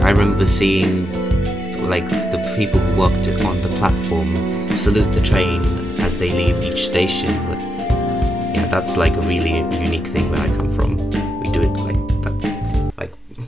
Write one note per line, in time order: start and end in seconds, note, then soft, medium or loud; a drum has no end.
0.00 0.17 F1 medium
0.00 0.17 G3 medium
0.00 0.12 A#3 medium
0.00 0.12 C4 medium
0.00 0.18 C4 medium
0.00 0.12 D4 medium
0.00 0.18 F4 medium
0.00 0.18 A4 medium
0.00 0.17 A#4 medium
0.00 0.18 C5 medium
0.00 0.14 D5 medium
0.00 0.18 A5 medium
0.00 kick medium
0.00 closed hi-hat soft
0.15 0.67 G1 loud
0.15 0.93 F#3 loud
0.15 5.28 F#3 medium
0.15 0.94 B3 loud
0.15 0.94 E4 medium
0.15 5.28 F#4 medium
0.15 5.28 A4 medium
0.15 0.95 A4 loud
0.15 5.28 B4 medium
0.15 kick loud
0.15 closed hi-hat medium
0.48 kick medium
0.48 closed hi-hat medium
0.67 closed hi-hat soft
0.80 finger snap medium
0.80 snare loud
0.80 closed hi-hat medium
1.09 1.65 F#3 medium
1.09 1.14 C5 medium
1.13 1.65 B3 medium
1.13 1.66 E4 medium
1.13 1.66 A4 medium
1.13 1.47 B4 medium
1.13 muted fingered electric bass stroke soft
1.13 closed hi-hat medium
1.31 1.43 F#1 medium
1.31 kick medium
1.45 2.12 F#5 loud
1.45 closed hi-hat medium
1.76 2.54 F#3 medium
1.76 2.55 B3 medium
1.76 2.56 E4 medium
1.76 2.56 A4 medium
1.76 closed hi-hat medium
2.09 2.43 E5 loud
2.09 finger snap medium
2.09 snare loud
2.09 closed hi-hat medium
2.42 3.67 D5 medium
2.42 snare soft
2.42 closed hi-hat medium
2.73 3.85 G1 loud
2.73 3.52 F#3 loud
2.73 3.52 B3 medium
2.73 3.53 E4 medium
2.73 3.53 A4 loud
2.73 kick loud
2.73 closed hi-hat medium
3.06 kick medium
3.06 closed hi-hat medium
3.25 closed hi-hat soft
3.38 finger snap medium
3.38 snare loud
3.38 closed hi-hat medium
3.69 4.23 F#3 medium
3.69 4.23 B3 medium
3.69 4.24 E4 medium
3.69 4.24 B4 medium
3.69 closed hi-hat medium
3.89 kick medium
3.89 closed hi-hat soft
4.04 closed hi-hat medium
4.34 4.87 F#3 medium
4.34 4.88 B3 medium
4.34 4.88 E4 medium
4.34 4.89 F#4 loud
4.34 closed hi-hat medium
4.53 closed hi-hat soft
4.68 finger snap medium
4.68 snare loud
4.68 closed hi-hat medium
4.86 kick medium
4.99 5.26 G1 loud
4.99 5.26 F#3 medium
4.99 5.26 B3 medium
4.99 5.27 E4 medium
4.99 5.27 A4 loud
4.99 kick medium
4.99 closed hi-hat medium
5.18 kick medium
5.18 snare soft
5.18 closed hi-hat soft
5.31 5.83 A#1 loud
5.31 6.10 G3 loud
5.31 10.44 A#3 medium
5.31 6.10 C4 medium
5.31 10.44 C4 medium
5.31 10.44 D4 medium
5.31 6.11 F4 medium
5.31 6.11 A4 loud
5.31 kick loud
5.31 closed hi-hat medium
5.64 kick medium
5.64 closed hi-hat medium
5.83 closed hi-hat soft
5.96 finger snap medium
5.96 snare loud
5.96 closed hi-hat medium
6.28 6.81 G3 medium
6.28 6.81 C4 medium
6.28 6.82 F4 medium
6.28 6.37 G#4 medium
6.28 6.96 C5 loud
6.28 muted fingered electric bass stroke soft
6.28 closed hi-hat medium
6.37 6.86 A4 medium
6.47 6.59 A1 medium
6.47 kick loud
6.47 snare soft
6.61 closed hi-hat medium
6.92 7.71 G3 medium
6.92 7.71 C4 medium
6.92 7.72 F4 medium
6.92 7.72 A#4 medium
6.92 7.80 G5 loud
6.92 closed hi-hat medium
7.11 closed hi-hat soft
7.26 finger snap medium
7.26 snare loud
7.26 closed hi-hat medium
7.60 closed hi-hat medium
7.78 9.81 F5 loud
7.78 snare soft
7.89 9.01 A#1 loud
7.89 8.68 G3 medium
7.89 8.68 C4 medium
7.89 8.69 F4 medium
7.89 8.69 G4 loud
7.89 kick loud
7.89 closed hi-hat medium
8.22 kick medium
8.22 closed hi-hat medium
8.41 closed hi-hat soft
8.54 finger snap medium
8.54 snare loud
8.54 closed hi-hat medium
8.86 9.39 G3 medium
8.86 9.40 C4 medium
8.86 9.40 F4 medium
8.86 9.41 G4 loud
8.86 closed hi-hat medium
9.05 kick loud
9.21 snare medium
9.39 snare medium
9.50 10.03 G3 medium
9.50 10.04 C4 medium
9.50 10.04 F4 medium
9.50 10.05 A#4 medium
9.71 snare medium
9.85 snare medium
10.15 10.42 F1 medium
10.15 10.41 G3 medium
10.15 10.42 C4 medium
10.15 10.42 F4 medium
10.15 10.43 A4 medium
10.15 snare medium
10.35 snare loud
10.47 11.27 G1 loud
10.47 10.86 A3 medium
10.47 10.87 D4 medium
10.47 10.87 G4 medium
10.47 10.88 B4 loud
10.47 kick loud
10.47 closed hi-hat medium
10.80 kick medium
10.80 closed hi-hat medium
10.97 11.35 A3 medium
10.97 11.36 D4 medium
10.97 11.36 G4 medium
10.97 11.37 D5 medium
10.97 closed hi-hat soft
11.12 11.80 A5 medium
11.12 finger snap medium
11.12 snare loud
11.12 closed hi-hat medium
11.44 11.60 G1 medium
11.44 12.47 A3 medium
11.44 12.48 D4 medium
11.44 12.48 G4 medium
11.44 11.53 C5 medium
11.44 closed hi-hat medium
11.53 12.52 D5 medium
11.63 12.00 G2 medium
11.63 kick medium
11.63 closed hi-hat soft
11.77 12.44 B5 loud
11.77 closed hi-hat medium
11.95 kick medium
12.09 12.36 G1 medium
12.09 kick medium
12.09 closed hi-hat medium
12.27 closed hi-hat soft
12.41 12.90 G5 medium
12.41 finger snap medium
12.41 snare loud
12.41 closed hi-hat medium
12.61 12.72 A1 medium
12.72 12.90 F#1 medium
12.72 12.90 A3 medium
12.72 12.90 D4 medium
12.72 12.90 G4 medium
12.72 12.90 A4 medium
12.72 kick medium
12.72 snare soft
12.72 closed hi-hat medium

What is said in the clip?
I remember seeing, like, the people who worked on the platform salute the train as they leave each station. But yeah, that's like a really unique thing where I come from. We do it like that, like